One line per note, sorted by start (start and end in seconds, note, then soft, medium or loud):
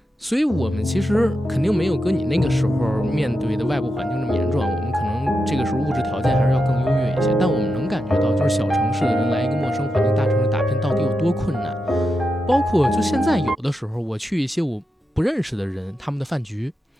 0.50 2.34 F2 soft
0.83 2.03 C3 soft
1.15 2.34 G#3 soft
1.45 2.05 D#4 soft
1.76 2.96 F4 soft
2.06 3.28 D#4 soft
2.38 4.24 C2 soft
2.69 3.92 C3 soft
3.00 4.25 G#3 soft
3.33 3.95 D#4 soft
3.64 4.26 F4 soft
3.96 4.28 D#4 soft
3.96 4.30 F5 medium
4.28 6.20 F2 soft
4.28 5.23 F4 soft
4.28 5.23 G#4 soft
4.28 4.63 D#5 soft
4.61 4.92 G5 medium
4.93 5.24 G#5 medium
5.26 7.14 F3 soft
5.26 7.14 G3 soft
5.26 7.14 G#3 soft
5.26 7.14 D#4 soft
5.26 5.60 G#5 medium
5.58 5.82 G5 soft
5.83 5.91 G5 soft
5.91 6.22 F5 medium
6.24 8.07 C2 medium
6.24 7.14 C5 soft
6.24 6.85 D#5 soft
6.24 6.54 G5 medium
6.56 6.85 F5 medium
6.87 7.19 D#5 medium
7.17 8.08 D#3 soft
7.17 8.08 F3 soft
7.17 8.08 G#3 soft
7.17 8.06 D#4 soft
7.17 8.06 G#4 soft
7.17 7.83 C5 medium
8.11 9.92 G2 medium
8.11 8.99 A#4 soft
8.11 8.99 C5 soft
8.11 8.39 D#5 medium
8.41 8.70 D#5 medium
8.70 9.00 G5 medium
9.01 9.93 A#3 soft
9.01 9.93 C4 soft
9.01 9.93 D#4 soft
9.01 9.34 F5 medium
9.32 9.61 D#5 medium
9.63 9.96 F5 medium
9.95 11.85 G#2 soft
9.95 10.88 G4 soft
9.95 10.25 C5 soft
9.95 10.25 D#5 medium
10.26 10.60 C5 medium
10.58 10.89 C#5 medium
10.90 11.86 G3 soft
10.90 11.86 G#3 soft
10.90 11.86 C4 soft
10.90 11.85 G4 soft
10.90 11.85 C5 soft
10.90 11.52 D#5 medium
11.54 11.89 F5 medium
11.88 13.55 F2 soft
11.88 12.82 F4 soft
11.88 12.83 G#4 soft
11.88 12.22 D#5 medium
12.20 12.54 G5 medium
12.52 12.82 G#5 medium
12.84 13.55 F3 soft
12.84 13.55 G3 soft
12.84 13.55 G#3 soft
12.84 13.55 D#4 soft
12.84 13.18 G#5 medium
13.16 13.46 G5 medium
13.48 13.55 C6 medium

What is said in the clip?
所以，我们其实肯定没有跟你那个时候面对的外部环境那么严重。我们可能这个时候物质条件还是要更优越一些。但我们能感觉到，就是小城市的人来一个陌生环境，大城市打拼到底有多困难。包括就现在有的时候，我去一些我不认识的人他们的饭局，